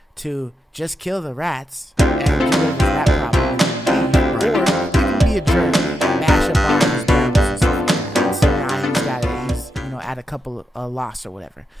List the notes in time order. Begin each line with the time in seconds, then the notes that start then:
1.99 D2 C4 E4 F4 G4, kick, closed hi-hat, cowbell
2.26 D2, kick, closed hi-hat
2.40 C4 E4 F4 A4
2.53 F2, snare, clap, closed hi-hat, cowbell
2.79 G2 C4 E4 F4 G4, kick, closed hi-hat
3.06 D2, kick, closed hi-hat, cowbell
3.33 C2 C4 E4 F4 G4, kick, closed hi-hat
3.60 snare, clap, closed hi-hat, cowbell
3.86 C#2 C4 E4 F4 G4, closed hi-hat, cowbell
4.13 D2 C4 E4 F4 G4, kick, closed hi-hat, cowbell
4.41 D2, closed hi-hat
4.54 C4 E4 F4 G4
4.67 F2, snare, clap, closed hi-hat, cowbell
4.94 G2 C4 E4 F4 G4, kick, closed hi-hat
5.20 kick, closed hi-hat, cowbell
5.47 F2 C4 E4 F4 A4, kick, closed hi-hat
5.74 D2, snare, clap, closed hi-hat, cowbell
6.01 F#2 C4 E4 F4 G4, closed hi-hat, cowbell
6.28 G2 B3 D4 F4 A4, kick, closed hi-hat, cowbell
6.55 G2, kick, closed hi-hat
6.69 B3 D4 F4 A4
6.81 A2, snare, clap, closed hi-hat, cowbell
7.08 B2 B3 D4 F4 A4, kick, closed hi-hat
7.35 G2, kick, closed hi-hat, cowbell
7.62 F2 B3 D4 F4 A4, kick, closed hi-hat
7.88 snare, clap, closed hi-hat, cowbell
8.15 F#2 B3 D4 F4 G4, closed hi-hat, cowbell
8.42 G2 B3 D4 F4 A4, kick, closed hi-hat, cowbell
8.69 G2, closed hi-hat
8.83 B3 D4 F4 A4
8.96 A2, snare, clap, closed hi-hat, cowbell
9.23 B2 B3 D4 F4 A4, kick, closed hi-hat
9.49 kick, closed hi-hat, cowbell
9.76 A2 B3 D4 F4 G4, kick, closed hi-hat
10.03 G2, snare, clap, closed hi-hat, cowbell
10.29 F#2 B3 D4 F4 A4, open hi-hat, cowbell